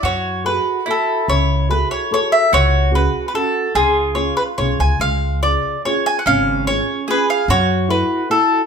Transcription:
<<
  \new Staff \with { instrumentName = "Mandolin" } { \time 3/4 \key fis \minor \tempo 4 = 145 cis''4 b'4 a'4 | cis''4 b'8 cis''8 cis''8 e''8 | cis''4 \tuplet 3/2 { b'4~ b'16 b'16 } a'4 | gis'4 cis''8 b'8 cis''8 gis''8 |
eis''4 d''4 \tuplet 3/2 { cis''8. gis''8 fis''16 } | eis''4 cis''4 b'8 eis''8 | cis''4 b'4 a'4 | }
  \new Staff \with { instrumentName = "Mandolin" } { \time 3/4 \key fis \minor fis'2 e'4~ | e'2. | fis'2. | eis'2.~ |
eis'2. | cis'2 gis'4 | fis'2. | }
  \new Staff \with { instrumentName = "Nylon-string guitar" } { \time 3/4 \key fis \minor fis4 <fis' gis' a'>4 <fis' a'>4 | cis4 <fis' gis' a'>4 <fis' gis' a'>4 | cis4 <cis' fis' gis'>4 <cis' fis'>4 | cis4 <cis' eis' gis'>4 <cis' eis' gis'>4 |
gis4 <cis eis' gis'>4 <cis' eis' gis'>4 | cis4 <cis' eis' gis'>4 <cis' eis' gis'>4 | fis4 <e' fis' a'>4 <e' fis' a'>4 | }
  \new Staff \with { instrumentName = "Upright bass" } { \clef bass \time 3/4 \key fis \minor fis,2 r4 | cis,2 r4 | cis,2 r4 | cis,2 b,,8 cis,8 |
cis,2 r4 | gis,,2 r4 | fis,2 r4 | }
>>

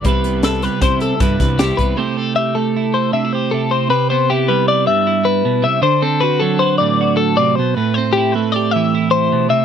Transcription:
<<
  \new Staff \with { instrumentName = "Clean electric guitar" } { \time 5/4 \key c \lydian \tempo 4 = 156 b'4 a'8 b'8 c''8 a'8 b'4 g'8 b'8 | c''8 a'8 e''8 a'4 c''8 e''8 c''8 a'8 c''8 | b'8 c''8 g'8 b'8 d''8 e''4 b'4 e''8 | c''8 a'8 b'8 a'8 c''8 d''4 a'8 d''8 c''8 |
b'8 c''8 g'8 b'8 d''8 e''4 c''4 e''8 | }
  \new Staff \with { instrumentName = "Clean electric guitar" } { \time 5/4 \key c \lydian << { <g b e' b'>8 b8 b'4 e'8 a'8 e'8 b'8 e'8 b8 | <a c' e' g'>8 c'8 g'4 e'8 a'8 d'16 e'16 g'8 e'8 c'8 | r8 b8 e'4 b'4 e'2 | r8 c'8 fis'4 b'4 fis'2 |
r8 c'8 e'4 g'4 e'2 | } \\ { c4. g4. g,4 c4 | c4. a4. c4 c4 | c4. g4 g,4. b,8 c8 | d4. fis4 a,4. c8 b,8 |
a,4. a4 e4. b,8 c8 | } >> }
  \new Staff \with { instrumentName = "Fingered electric bass" } { \clef bass \time 5/4 \key c \lydian c,2 c4 g,8 c,4 c,8 | r1 r4 | r1 r4 | r1 r4 |
r1 r4 | }
  \new DrumStaff \with { instrumentName = "Drums" } \drummode { \time 5/4 <hh bd>8 hh8 <hh sn>8 <hh sn>8 <hh bd sn>8 hh8 <hh bd sn>8 <hh bd sn>8 <hh sn>8 <hh bd>8 | r4 r4 r4 r4 r4 | r4 r4 r4 r4 r4 | r4 r4 r4 r4 r4 |
r4 r4 r4 r4 r4 | }
>>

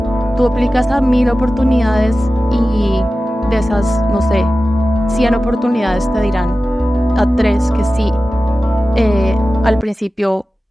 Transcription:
<<
  \new Staff \with { instrumentName = "Hammered dulcimer" } { \clef bass \time 4/4 \key b \minor \tempo 4 = 98 b16 a,16 d16 a,16 a8 b16 a,16 d16 a,16 a8 b16 a,16 d16 a,16 | cis'8 e'16 a,16 e16 a,16 cis'8 e'16 a,16 e16 a,16 cis'8 e'16 a,16 | e16 b,16 b8 d'16 b,16 e16 b,16 b8 d'16 b,16 e16 b,16 b8 | d16 a,16 a16 a,16 b8 d16 a,16 a16 a,16 b8 d16 a,16 a16 a,16 | }
  \new Staff \with { instrumentName = "Sub bass" } { \clef bass \time 4/4 \key b \minor g,,4. g,,4 b,,4. | a,,4 r8 a,,8 a,,8. cis,4~ cis,16 | e,,4 r8 e,,8 g,,8. e,,16 b,,4 | b,,4. b,,2~ b,,8 | }
>>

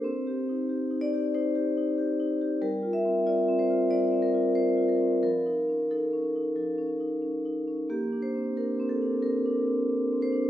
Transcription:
\new Staff \with { instrumentName = "Vibraphone" } { \time 4/4 \key bes \major \tempo 4 = 92 << { c''4. d''8 c''4. r8 | bes'8 e''8 d''8 c''8 d''8 bes'8 c''8 bes'8 | bes'4 a'2 r4 | g'8 c''8 bes'8 a'8 bes'4. c''8 | } \\ { \tuplet 3/2 { c'8 g'8 ees'8 g'8 ees'8 g'8 ees'8 g'8 ees'8 g'8 ees'8 g'8 } | \tuplet 3/2 { g8 f'8 c'8 f'8 c'8 f'8 g8 c'8 f'8 c'8 f'8 c'8 } | \tuplet 3/2 { f8 ees'8 cis'8 ees'8 cis'8 ees'8 f8 cis'8 ees'8 cis'8 ees'8 cis'8 } | \tuplet 3/2 { bes8 d'8 c'8 d'8 c'8 d'8 c'8 d'8 c'8 d'8 c'8 d'8 } | } >> }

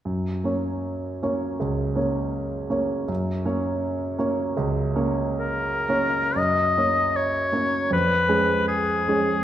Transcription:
<<
  \new Staff \with { instrumentName = "Oboe" } { \time 4/4 \key fis \major \tempo 4 = 78 r1 | r2. ais'4 | dis''4 cis''4 b'4 gis'4 | }
  \new Staff \with { instrumentName = "Grand piano" } { \time 4/4 \key fis \major fis,8 <ais cis' cis''>4 <ais cis' cis''>8 cis,8 <ais cis' cis''>4 <ais cis' cis''>8 | fis,8 <ais cis' cis''>4 <ais cis' cis''>8 cis,8 <ais cis' cis''>4 <ais cis' cis''>8 | fis,8 <ais cis' cis''>4 <ais cis' cis''>8 eis,8 <gis cis' gis'>4 <gis cis' gis'>8 | }
>>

